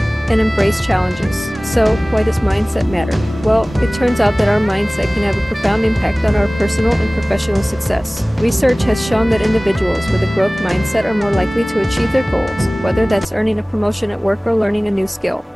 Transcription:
Already playing: tine electric piano A3 C4 D4 E4 F4
0.00 muted trumpet D5
0.28 muted trumpet E5, kick, ride
0.59 double bass E2, snare, hi-hat pedal, ride
0.80 kick
0.91 double bass F#1, muted trumpet C5, kick, ride
1.11 snare, ride
1.20 double bass G1, tine electric piano F3 G#3 B3, kick, ride
1.24 tine electric piano D4 G4, muted trumpet D5
1.55 muted trumpet G4, ride
1.73 kick, ride
1.86 double bass B1, snare, hi-hat pedal, ride
2.17 ride
2.37 kick, ride
2.49 double bass G1, ride
2.79 tine electric piano F3 G#3 B3 D4 F4, kick, ride
3.11 double bass G#1, snare, hi-hat pedal, ride
3.44 double bass B1, ride
3.64 snare, ride
3.72 double bass C2, tine electric piano D3 G3 A3, kick, ride
3.77 tine electric piano E3 C4 G4, muted trumpet B4
4.08 muted trumpet A4, ride
4.26 kick, ride
4.38 double bass A1, snare, hi-hat pedal, ride
4.70 muted trumpet C5, ride
4.90 ride
5.02 double bass B1, ride
5.33 kick, ride
5.54 muted trumpet D5
5.64 double bass C2, muted trumpet C5, snare, hi-hat pedal, ride
5.85 kick
5.96 double bass B1, kick, ride
6.16 muted trumpet B4, snare, ride
6.25 double bass C2, tine electric piano E3 G3 A3, muted trumpet C5, kick, ride
6.29 tine electric piano C4 A4
6.60 ride
6.79 kick, ride
6.91 double bass E2, snare, hi-hat pedal, ride
7.23 ride
7.43 ride
7.55 double bass C2, ride
7.86 kick, ride
8.05 ride
8.17 double bass A1, hi-hat pedal, ride
8.38 snare
8.47 double bass B1, tine electric piano E3 G3 A3 C4 G4, ride
8.69 snare, ride
8.78 double bass C2, tine electric piano E3 G3 B3, muted trumpet G4, kick, ride
8.82 tine electric piano C4 G4
9.12 muted trumpet B4, kick
9.31 double bass B1, kick, ride
9.44 double bass B1, snare, hi-hat pedal, ride
9.75 muted trumpet E5, kick
9.95 ride
10.04 double bass A1, tine electric piano E3 G3 A3, ride
10.09 tine electric piano C4 G4
10.40 muted trumpet D5
10.58 ride
10.69 double bass C#2, muted trumpet C5, snare, hi-hat pedal, ride
11.02 muted trumpet B4
11.21 double bass C#2, muted trumpet A4, ride
11.30 double bass D2, tine electric piano F3 A3 C4, kick, ride
11.34 tine electric piano D4 A4
11.84 double bass C2, kick, ride
11.96 double bass C2, snare, hi-hat pedal, ride
12.28 kick
12.47 ride
12.56 double bass G1, tine electric piano F3 A3 B3, kick, ride
12.61 tine electric piano E4 G4
12.91 kick
13.10 ride
13.21 hi-hat pedal, ride

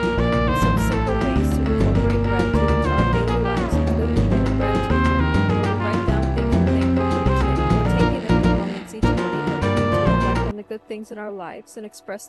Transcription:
Already playing: grand piano A#2 A#3 A#4, trumpet A#4
0.03 high bongo, high conga, low timbale, short guiro, maracas
0.17 fingered electric bass A#1, grand piano A#2 A#3 A#4, trumpet D5, high bongo, high conga, high timbale, short guiro, maracas
0.32 high bongo, high conga, low conga, high timbale, maracas
0.46 grand piano D3 D4 D#4, trumpet C5, high bongo, high conga, low conga
0.62 fingered electric bass A1, high bongo, low bongo, high conga, high timbale, low timbale, short guiro, maracas
0.76 grand piano A2 A3 A4, trumpet A#4, high conga, high timbale, short guiro, maracas
0.91 grand piano A2 A3 A4, trumpet A4, high bongo, high timbale, long guiro, maracas
1.07 trumpet G4, high conga, maracas
1.20 grand piano C3 C4 E4, high bongo, high conga, high timbale, low timbale, short guiro, maracas
1.35 fingered electric bass D2, grand piano C3 C4 D4, high bongo, high timbale, short guiro, maracas
1.50 high bongo, high conga, long guiro, maracas
1.65 grand piano A2 A3 A4, high bongo, high conga, high timbale
1.80 fingered electric bass G1, grand piano C3 C4 D4, high bongo, low bongo, high conga, low timbale, short guiro, maracas
1.95 grand piano A#2 A#3 A#4, high bongo, high conga, high timbale, short guiro, maracas
2.10 high bongo, high conga, high timbale, long guiro, maracas
2.24 grand piano A#2 A#3 A#4, trumpet A#4, high bongo, high conga, high timbale
2.39 high bongo, high conga, low timbale, short guiro, maracas
2.53 fingered electric bass D2, grand piano A#2 A#3 A#4, trumpet D5, high bongo, high conga, high timbale, short guiro, maracas
2.68 high bongo, high conga, low conga, high timbale, long guiro, maracas
2.83 grand piano D3 D4 F4, trumpet C5, high bongo, high conga, low conga, maracas
2.98 fingered electric bass A#1, high bongo, low bongo, high conga, high timbale, low timbale, short guiro, maracas
3.13 grand piano A#2 A#3 A#4, trumpet A#4, high conga, high timbale, short guiro, maracas
3.28 grand piano A#2 A#3 A#4, trumpet G#4, high bongo, high timbale, long guiro, maracas
3.42 trumpet G4, high conga
3.57 grand piano C#3 C#4 F4, high bongo, high conga, high timbale, low timbale, short guiro, maracas
3.72 fingered electric bass D#2, grand piano C#3 C#4 D#4, high bongo, high conga, high timbale, short guiro, maracas
3.87 high bongo, high conga, low timbale, long guiro, maracas
4.01 grand piano A#2 A#3 A#4, high bongo, high conga
4.16 fingered electric bass G#1, grand piano C#3 C#4 D#4, high bongo, low bongo, high conga, short guiro, maracas
4.30 grand piano C3 C4 C5, high bongo, high conga, low timbale, short guiro, maracas
4.46 high bongo, high timbale, long guiro, maracas
4.59 grand piano C3 C4 C5, trumpet G#4, high bongo, high conga, high timbale
4.75 high bongo, high conga, low timbale, short guiro, maracas
4.90 fingered electric bass D#2, grand piano C3 C4 C5, trumpet C5, high bongo, high conga, high timbale, short guiro, maracas
5.04 high bongo, high conga, low conga, high timbale, long guiro, maracas
5.19 grand piano D#3 D#4 G4, trumpet A#4, high bongo, high conga, low conga
5.34 fingered electric bass G2, high bongo, low bongo, high conga, high timbale, low timbale, short guiro, maracas
5.49 grand piano A#2 A#3 A#4, trumpet G#4, high conga, high timbale, short guiro, maracas
5.63 grand piano A#2 A#3 A#4, trumpet G4, high bongo, high conga, high timbale, long guiro, maracas
5.78 trumpet F4, high conga
5.93 grand piano C#3 C#4 F4, high bongo, high conga, high timbale, low timbale, short guiro, maracas
6.07 fingered electric bass C2, grand piano E3 E4 G4, high bongo, high conga, high timbale, short guiro, maracas
6.22 high bongo, high conga, long guiro, maracas
6.36 grand piano A#2 A#3 A#4, high bongo, high conga, high timbale
6.51 fingered electric bass F2, grand piano E3 E4 G4, high bongo, low bongo, high conga, low timbale, short guiro, maracas
6.66 grand piano C3 C4 C5, high bongo, high conga, high timbale, short guiro, maracas
6.81 high bongo, high conga, high timbale, long guiro, maracas
6.96 grand piano C3 C4 C5, trumpet G#4, high bongo, high conga, high timbale
7.11 high bongo, high conga, low timbale, short guiro, maracas
7.25 fingered electric bass C2, grand piano C3 C4 C5, trumpet C5, high bongo, high timbale, short guiro, maracas
7.41 trumpet G#4, high bongo, high conga, low conga, high timbale, long guiro, maracas
7.56 grand piano D#3 D#4 F4, trumpet G#4, high bongo, high conga, low conga, maracas
7.70 fingered electric bass A#1, high bongo, low bongo, high conga, high timbale, low timbale, short guiro, maracas
7.84 grand piano D3 D4 D5, trumpet A#4, high conga, high timbale, short guiro, maracas
7.99 fingered electric bass A#1, grand piano A#3 D4 F4, trumpet A#4, high bongo, high conga, high timbale, long guiro, maracas
8.29 fingered electric bass A#1, grand piano A#3 D4 F4, trumpet A#4, high bongo, high conga, high timbale, long guiro, maracas
8.43 fingered electric bass A#1, grand piano A#3 D4 F4, trumpet A#4, high bongo, high conga, high timbale, long guiro, maracas
9.02 fingered electric bass A#1, grand piano A#3 D4 F4, trumpet A#4, high bongo, high conga, high timbale, long guiro, maracas
9.17 baritone saxophone F3, trumpet A#4, high bongo, high conga, high timbale, long guiro, maracas
9.32 grand piano D3 D4 D5, high bongo, high conga, maracas
9.47 high bongo, high conga, high timbale, low timbale, short guiro, maracas
9.62 fingered electric bass G2, grand piano A#2 A#3 A#4, baritone saxophone G3, trumpet D5, high bongo, short guiro, maracas
9.77 high bongo, high conga, low conga, high timbale, maracas
9.91 grand piano D3 D4 D5, baritone saxophone F3, high bongo, high conga, low conga, maracas
10.06 fingered electric bass A#1, grand piano A#2 A#3 A#4, trumpet C5, high bongo, low bongo, high conga, high timbale, low timbale, short guiro, maracas
10.20 baritone saxophone G3, short guiro, maracas
10.35 grand piano A#2 A#3 A#4, trumpet A#4, high bongo, high timbale, long guiro, maracas

